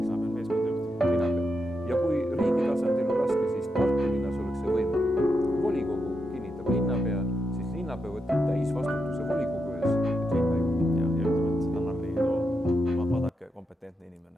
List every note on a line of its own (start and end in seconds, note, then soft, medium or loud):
0.00 1.05 A1 soft
0.00 0.98 A3 soft
0.00 0.98 C#4 soft
0.00 0.98 E4 soft
0.00 0.52 B4 medium
0.00 1.04 C#5 medium
0.00 1.05 E5 medium
0.50 1.01 A4 medium
1.01 2.36 F2 medium
1.01 1.94 D5 medium
1.92 2.38 C5 medium
2.39 3.73 A3 soft
2.39 3.73 C4 soft
2.39 3.74 F4 soft
2.39 2.84 B4 medium
2.86 3.08 C5 medium
3.09 3.31 B4 medium
3.29 3.76 A4 medium
3.75 5.14 C#2 medium
3.75 4.69 B4 medium
4.67 4.92 A4 medium
4.93 5.18 F#4 medium
5.17 6.64 F3 soft
5.17 6.64 C#4 soft
5.17 6.64 F4 soft
5.17 6.67 G#4 medium
6.66 8.26 B1 soft
6.66 8.30 B4 medium
8.29 9.80 D3 soft
8.29 9.80 D4 soft
8.29 9.80 F#4 soft
8.29 9.33 E5 medium
8.83 9.29 D5 soft
8.83 9.81 D6 soft
8.88 9.82 F#6 soft
9.30 9.82 D5 soft
9.82 12.59 A1 soft
9.82 10.31 C#5 medium
10.31 11.07 E2 soft
10.31 11.25 B4 medium
10.80 11.54 E3 soft
11.25 12.00 C#4 soft
11.25 11.72 A4 medium
11.74 12.46 A4 soft
12.17 12.64 C#4 soft
12.17 13.29 C5 medium
12.65 13.29 F2 medium
13.10 13.29 C3 soft